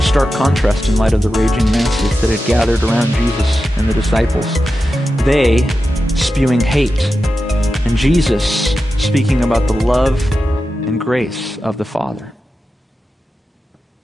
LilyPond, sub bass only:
\new Staff \with { instrumentName = "Sub bass" } { \clef bass \time 4/4 \key cis \minor \tempo 4 = 117 fis,,8 r16 fis,16 fis,,8 fis,,8 fis,8 fis,,8 fis,16 r16 fis,,16 fis,,16 | cis,8 r16 cis,16 r16 cis,16 cis8. r16 cis,8 r16 cis,16 fis,,16 gis,,16 | cis,8 r16 cis,16 r16 cis,16 cis8. r16 cis,8 r16 cis,16 e,,16 dis,,16 | gis,,8 r16 gis,,16 r16 gis,,16 gis,8. r16 gis,,8 r16 gis,,16 e,,16 dis,,16 |
gis,,8 r16 gis,,16 r16 gis,,16 gis,8. r16 gis,,8 r16 gis,,16 fis,,16 gis,,16 | cis,8 r2. r8 | }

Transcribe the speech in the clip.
stark contrast in light of the raging masses that had gathered around Jesus and the disciples. They spewing hate, and Jesus speaking about the love and grace of the Father.